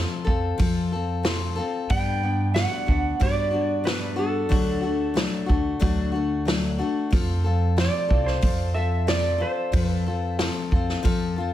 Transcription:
Already playing: steel-string acoustic guitar F3 C4 F4 A4
0.24 upright bass F2, steel-string acoustic guitar C4 F4 A4, kick
0.58 upright bass F2, steel-string acoustic guitar F3 C4 F4 A4, kick, open hi-hat
0.92 steel-string acoustic guitar C4 F4 A4
1.23 steel-string acoustic guitar F3 C4 F4 A4, snare, open hi-hat
1.56 steel-string acoustic guitar C4 F4 A4
1.90 upright bass G2, steel-string acoustic guitar G3 B3 D4, electric slide guitar G5, kick, open hi-hat
2.23 steel-string acoustic guitar B3 D4
2.54 steel-string acoustic guitar G3 B3 D4 F#4, electric slide guitar F#5, snare, open hi-hat
2.86 upright bass D2, steel-string acoustic guitar B3 D4 F#4, kick
3.20 upright bass G2, steel-string acoustic guitar G3 B3 D4 F#4, electric slide guitar D5, kick, open hi-hat
3.51 steel-string acoustic guitar B3 D4 F#4
3.84 steel-string acoustic guitar G3 B3 D4 F#4, electric slide guitar B4, snare, open hi-hat
4.16 steel-string acoustic guitar D4 F#4, electric slide guitar A4
4.20 steel-string acoustic guitar B3
4.49 upright bass D2, steel-string acoustic guitar D3 F#3 A3 D4 F#4, kick, open hi-hat
4.81 steel-string acoustic guitar A3 D4 F#4
5.14 steel-string acoustic guitar F#3 A3 D4 F#4, snare, open hi-hat
5.46 upright bass D2, steel-string acoustic guitar A3 D4 F#4, kick
5.80 upright bass D2, steel-string acoustic guitar D3 F#3 A3 D4 F#4, kick, open hi-hat
6.12 steel-string acoustic guitar D4 F#4
6.16 steel-string acoustic guitar A3
6.45 steel-string acoustic guitar F#3 A3 D4 F#4, snare, open hi-hat
6.78 steel-string acoustic guitar A3 D4 F#4
7.11 upright bass F2, steel-string acoustic guitar F3 C4 F4 A4, kick, open hi-hat
7.44 steel-string acoustic guitar C4 F4 A4
7.77 steel-string acoustic guitar F3 C4 F4 A4, electric slide guitar D5, snare, open hi-hat
8.08 upright bass C2, steel-string acoustic guitar C4 F4 A4, kick
8.26 electric slide guitar C5, snare
8.42 upright bass F2, steel-string acoustic guitar F3 C4 F4 A4, kick, open hi-hat
8.74 steel-string acoustic guitar C4 F4 A4, electric slide guitar E5
9.07 steel-string acoustic guitar F3 C4 F4 A4, electric slide guitar D5, snare, open hi-hat
9.38 steel-string acoustic guitar C4 F4 A4, electric slide guitar C5
9.72 upright bass F2, steel-string acoustic guitar F3 C4 F4 A4, kick, open hi-hat
9.85 electric slide guitar B4
10.06 steel-string acoustic guitar C4 F4 A4
10.39 steel-string acoustic guitar F3 C4 F4 A4, snare, open hi-hat
10.71 upright bass F2, steel-string acoustic guitar C4 F4 A4, kick
10.89 snare
11.03 upright bass F2, steel-string acoustic guitar F3 C4 F4 A4, kick, open hi-hat
11.36 steel-string acoustic guitar C4 F4 A4

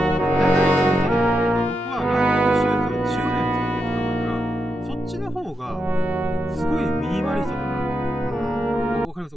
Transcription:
Already playing: bass trombone D#2, trombone F#3, flugelhorn F#4, trumpet F#4, french horn A#4
0.19 bass trombone F#1, trombone F#3, trumpet D#4, flugelhorn F#4, french horn A#4
1.08 bass trombone A#1, trombone A#3, trumpet C#4, flugelhorn A#4, french horn A#4
1.54 trumpet F4
1.98 bass trombone G#1, trombone B3, trumpet D#4, french horn D#4, flugelhorn B4
2.44 trumpet F4
2.89 bass trombone A#1, trombone B3, french horn D#4, trumpet F#4, flugelhorn B4
3.82 trombone A#3, french horn D#4, flugelhorn A#4
4.75 bass trombone A#1, french horn D4
5.66 bass trombone D#2, trombone F#3, french horn D#4, flugelhorn F#4
6.57 trombone A#3, french horn D#4, trumpet D#4, flugelhorn A#4
7.02 trombone B3, flugelhorn B4
7.23 trombone C#4, flugelhorn C#5
7.45 bass trombone C#2, trombone B3, trumpet F4, french horn F4, flugelhorn B4
7.89 trumpet D#4
8.31 bass trombone D2, trombone A#3, trumpet D4, french horn G#4, flugelhorn A#4
8.76 trumpet F4

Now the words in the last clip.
長い人生で見たときには、僕はランニングシューズは10年使ってるって考えたら、そっちの方が、すごいミニマリストだよな、みたいな。うん。わ、わかります？